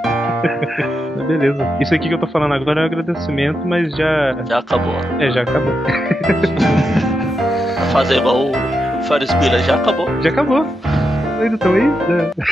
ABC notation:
X:1
M:2/4
L:1/16
Q:1/4=78
K:F
V:1 name="Grand piano"
g f3 d2 c e | f8- | f6 z2 | z4 c B c d |
e2 g4 f2- | f e d2 e f2 e | f e d c A4 | z4 c B c d |]
V:2 name="Grand piano"
[B,,D]2 [B,DF]2 [C,E]2 [B,CE]2 | [F,,A,]2 [A,CF]2 C,,2 [A,CF]2 | [F,,A,]2 [A,CF]2 C,,2 [A,CF]2 | [F,,,F,,]2 [A,CF]2 [C,,C,]2 [A,CF]2 |
[E,,G,]2 [F,,A,]2 [A,,C]2 [G,,B,]2 | [F,,,F,,]2 [A,CF]2 [C,,C,]2 [A,CF]2 | [F,,,F,,]2 [A,CF]2 [C,,C,]2 [A,CF]2 | [D,,,D,,]2 [A,DF]2 [A,,,A,,]2 [A,DF]2 |]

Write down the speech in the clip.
Mas beleza. Isso aqui que eu tô falando agora é um agradecimento, mas já. Já acabou. É, já acabou. Fazer igual o Ferris Bueller, já acabou. Já acabou. Vocês ainda estão aí?